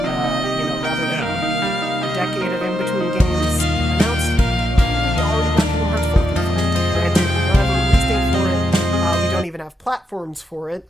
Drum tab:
RD |----------------|x-x-x-xxx-x-x-x-|x-x-x-x-x-x-x-x-|
SD |----------------|-o--o-------o---|-o--o-------o---|
BD |----------------|o-----o-o------o|------o-o-------|